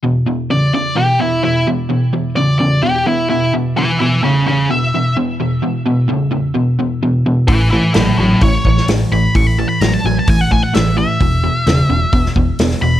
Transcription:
<<
  \new Staff \with { instrumentName = "Lead electric guitar" } { \time 4/4 \key e \major \tempo 4 = 129 r4 d''8 d''8 g'8 e'8 e'8 r8 | r4 d''8 d''8 g'8 e'8 e'8 r8 | <b' e''>8 <b' e''>8 <gis' cis''>8 <gis' cis''>8 e''4 r4 | r1 |
<b' e''>8 <b' e''>8 <a' cis''>8 <a' cis''>8 cis''4 r8 b''8 | cis'''16 b''16 a''16 b''16 ais''16 a''16 gis''16 a''16 gis''16 fis''16 gis''16 fis''16 e''8 e''8~ | e''2~ e''8 r4 b''8 | }
  \new Staff \with { instrumentName = "Overdriven electric guitar" } { \clef bass \time 4/4 \key e \major <e, b,>8 <e, b,>8 <e, cis>8 <e, cis>8 <e, b,>8 <e, b,>8 <e, b,>8 <e, b,>8 | <e, b,>8 <e, b,>8 <e, cis>8 <e, cis>8 <e, b,>8 <e, b,>8 <e, b,>8 <e, b,>8 | <e, b,>8 <e, b,>8 <e, cis>8 <e, cis>8 <e, b,>8 <e, b,>8 <e, b,>8 <e, b,>8 | <e, b,>8 <e, b,>8 <e, cis>8 <e, cis>8 <e, b,>8 <e, b,>8 <e, b,>8 <e, b,>8 |
<a, e>8 <a, e>8 <a, fis>8 <a, fis>8 <a, e>8 <a, e>8 <a, e>8 <a, e>8 | <a, e>8 <a, e>8 <a, fis>8 <a, fis>8 <a, e>8 <a, e>8 <a, e>8 <a, e>8 | <e, b,>8 <e, b,>8 <e, cis>8 <e, cis>8 <e, b,>8 <e, b,>8 <e, b,>8 <e, b,>8 | }
  \new Staff \with { instrumentName = "Picked electric bass" } { \clef bass \time 4/4 \key e \major r1 | r1 | r1 | r1 |
a,,4 a,,8 a,,8 a,,8 a,,8 a,,8 a,,8 | a,,4 a,,8 a,,8 a,,8 a,,8 a,,4 | e,,4 e,,8 e,,8 e,,8 e,,8 e,,8 e,,8 | }
  \new DrumStaff \with { instrumentName = "Drums" } \drummode { \time 4/4 r4 r4 r4 r4 | r4 r4 r4 r4 | r4 r4 r4 r4 | r4 r4 r4 r4 |
<hho bd>4 <hho sn>4 <hho bd>8 bd16 sn16 <hho sn>4 | <hho bd>4 <hho sn>4 <hho bd>8 bd8 <hho sn>4 | <hho bd>4 <hho sn>4 <hho bd>16 sn16 bd8 <hho sn>4 | }
>>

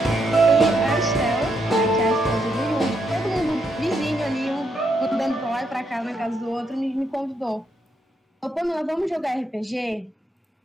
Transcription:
<<
  \new Staff \with { instrumentName = "Clean electric guitar" } { \time 4/4 \key a \dorian \tempo 4 = 108 r8 e''4 d''4. a'16 a'8 d''16 | c''4 r2. | r8 e''4 d''4. a'16 a'8 d''16 | b'4 r2. | }
  \new Staff \with { instrumentName = "Overdriven electric guitar" } { \time 4/4 \key a \dorian <a, e a c' e'>8 <e a c' e'>8 <a, e a c' e'>16 <a c' e'>16 <e a c' e'>16 <a c' e'>8 <a c' e'>16 <e a c' e'>16 <a c' e'>16 <a, e a c' e'>8 <e a c' e'>16 <a c' e'>16 | <a, e a c' e'>8 <e a c' e'>8 <a, e a c' e'>16 <a c' e'>16 <e a c' e'>16 <a c' e'>8 <a c' e'>16 <e a c' e'>16 <a c' e'>16 <a, e a c' e'>8 <e a c' e'>16 <a c' e'>16 | <b, fis b d' fis'>8 <fis b d' fis'>8 <b, fis b d' fis'>16 <b d' fis'>16 <fis b d' fis'>16 <b d' fis'>8 <b d' fis'>16 <fis b d' fis'>16 <b d' fis'>16 <b, fis b d' fis'>8 <fis b d' fis'>16 <b d' fis'>16 | <b, fis b d' fis'>8 <fis b d' fis'>8 <b, fis b d' fis'>16 <b d' fis'>16 <fis b d' fis'>16 <b d' fis'>8 <b d' fis'>16 <fis b d' fis'>16 <b d' fis'>16 <b, fis b d' fis'>8 <fis b d' fis'>16 <b d' fis'>16 | }
  \new Staff \with { instrumentName = "Overdriven electric guitar" } { \time 4/4 \key a \dorian a,8 e8 e8 g8 c'8 e'8 c'8 e'8 | a,8 e8 e8 g8 c'8 e'8 c'8 e'8 | r1 | r1 | }
  \new Staff \with { instrumentName = "Picked electric bass" } { \clef bass \time 4/4 \key a \dorian a,,4 g,,8 a,,8 r8. a,,16 r16 g,,8 r16 | a,,4 g,,8 a,,8 r8. a,,16 r16 a,,8 r16 | r1 | r1 | }
  \new DrumStaff \with { instrumentName = "Drums" } \drummode { \time 4/4 <hho bd>8 hho8 <hho sn>8 hho8 <hho bd>8 <hho bd>8 <hho sn>8 hho8 | <hho bd>8 hho8 <hho sn>8 hho8 <hho bd>8 <hho bd>8 <hho sn>8 hho8 | r4 r4 r4 r4 | r4 r4 r4 r4 | }
>>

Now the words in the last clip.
E a Estela, né, que é a esposa do Yudi, todo mundo vizinho ali, um, andando pra lá e pra cá na casa do outro, me, me convidou. Falou, Pamela, vamos jogar RPG?